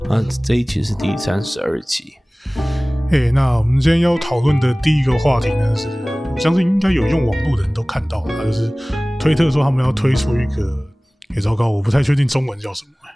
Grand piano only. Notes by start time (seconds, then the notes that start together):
Already playing: F4 B4
0.98 A3 D4 D#4 F4
1.08 G4
2.55 A3 D4 D#4 G4
5.40 B3 C#4 E4 G4
5.49 G#5
6.03 B3 C#4 E4 G4
6.13 G#4
6.98 B3 C#4 E4 B4
8.24 A#3 C#4 F4 F#4
9.19 A#3 C4 D#4 F#4
10.13 G#3 A#3 D#4 F4